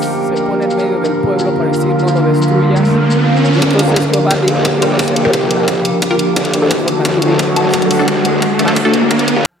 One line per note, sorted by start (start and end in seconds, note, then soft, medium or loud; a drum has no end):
0.00 0.85 F3 medium
0.00 3.58 A#3 medium
0.00 9.46 D4 medium
0.00 0.85 G4 medium
0.00 1.39 G4 medium
0.00 6.36 A#4 medium
0.00 6.36 F5 medium
0.00 shaker medium
0.36 shaker medium
0.62 shaker soft
0.71 shaker medium
0.79 shaker soft
0.88 3.59 D3 medium
0.88 3.59 F4 medium
0.88 riser medium
1.05 shaker medium
1.21 4.14 F4 medium
1.39 shaker medium
1.74 shaker medium
1.99 shaker soft
2.08 shaker medium
2.16 shaker soft
2.42 shaker medium
2.76 shaker medium
2.85 shaker soft
3.11 shaker medium
3.36 shaker soft
3.45 shaker medium
3.54 shaker soft
3.62 4.12 G1 medium
3.62 6.34 F3 medium
3.62 6.34 A#3 medium
3.62 6.34 G4 loud
3.62 kick medium
3.62 closed hi-hat loud
3.62 riser medium
3.71 closed hi-hat soft
3.79 closed hi-hat medium
3.88 3.95 F4 medium
3.88 3.95 G4 medium
3.88 6.37 G4 loud
3.88 3.95 A#4 medium
3.96 kick loud
3.96 closed hi-hat medium
4.14 closed hi-hat medium
4.31 4.46 G1 medium
4.31 kick loud
4.31 closed hi-hat medium
4.48 5.32 A#1 loud
4.48 closed hi-hat medium
4.65 kick loud
4.65 closed hi-hat loud
4.82 4.87 F4 medium
4.82 4.87 G4 medium
4.82 4.87 A#4 medium
4.82 closed hi-hat medium
4.99 kick loud
4.99 closed hi-hat medium
5.08 closed hi-hat soft
5.16 closed hi-hat medium
5.25 5.32 F4 medium
5.25 5.32 G4 medium
5.25 5.32 A#4 loud
5.33 5.66 G1 loud
5.33 kick loud
5.33 closed hi-hat medium
5.51 closed hi-hat medium
5.68 5.84 G1 medium
5.68 kick medium
5.68 closed hi-hat medium
5.85 closed hi-hat medium
6.02 kick loud
6.02 closed hi-hat medium
6.11 6.15 F4 medium
6.11 6.15 G4 medium
6.11 6.15 A#4 loud
6.19 closed hi-hat medium
6.36 6.86 D2 loud
6.36 9.08 D3 medium
6.36 9.08 A3 medium
6.36 9.08 F#4 medium
6.36 kick loud
6.36 closed hi-hat medium
6.42 9.11 F#4 medium
6.42 closed hi-hat soft
6.54 closed hi-hat medium
6.62 6.70 D4 medium
6.62 6.70 F#4 medium
6.62 6.70 A4 medium
6.71 kick medium
6.71 closed hi-hat medium
6.80 9.11 A4 medium
6.88 closed hi-hat medium
6.97 9.11 F#5 medium
7.05 7.21 D2 medium
7.05 kick medium
7.05 closed hi-hat medium
7.22 8.06 F#1 loud
7.22 closed hi-hat medium
7.39 kick loud
7.39 closed hi-hat medium
7.56 7.61 D4 medium
7.56 7.61 F#4 medium
7.56 7.61 A4 medium
7.56 closed hi-hat medium
7.74 kick medium
7.74 closed hi-hat medium
7.82 closed hi-hat soft
7.91 closed hi-hat medium
7.99 8.07 D4 medium
7.99 8.07 F#4 medium
7.99 8.07 A4 loud
8.08 8.41 D2 loud
8.08 kick loud
8.08 closed hi-hat medium
8.25 closed hi-hat medium
8.42 kick loud
8.42 closed hi-hat medium
8.59 9.09 F#1 medium
8.59 8.67 D4 medium
8.59 8.67 F#4 medium
8.59 8.67 A4 medium
8.59 closed hi-hat medium
8.68 8.73 D4 medium
8.68 8.73 F#4 medium
8.68 8.73 A4 loud
8.68 closed hi-hat soft
8.76 kick loud
8.76 closed hi-hat medium
8.85 8.93 D4 medium
8.85 8.93 F#4 medium
8.85 8.93 A4 loud
8.94 closed hi-hat medium
9.11 9.46 G1 medium
9.11 9.46 F3 medium
9.11 9.46 A#3 medium
9.11 9.46 G4 medium
9.11 kick loud
9.11 closed hi-hat medium
9.19 9.46 G4 medium
9.19 closed hi-hat soft
9.28 closed hi-hat medium
9.36 9.44 F4 medium
9.36 9.44 G4 medium
9.36 9.44 A#4 medium
9.36 9.46 A#4 medium